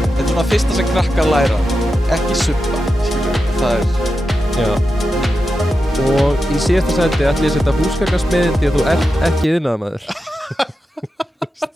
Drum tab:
HH |xxoxxxooxxoxxxox|xxoxxxoxxxooxxox|xxoxxxooxxoxxxox|xxoxxxoxxxooxxox|
SH |xxxxxxxxxxxxxxxx|xxxxxxxxxxxxxxxx|xxxxxxxxxxxxxxxx|xxxxxxxxxxxxxxxx|
CP |----x-------x---|----x-------x---|----x-------x---|----x-------x---|
BD |o---o---o---o---|o---o---o---o---|o---o---o---o---|o---o---o---o---|

HH |xxoxxxooxxoxxxox|
SH |xxxxxxxxxxxxxxxx|
CP |----x-------x---|
BD |o---o---o---o---|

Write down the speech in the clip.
Þetta er svona fyrsta sem krakkar læra. Ekki suppa, skilur og það er Já. Mm, Og í síðasta seti ætlum ég að setja húsgagnasmiðin því að þú ert ekki yðnaðamaður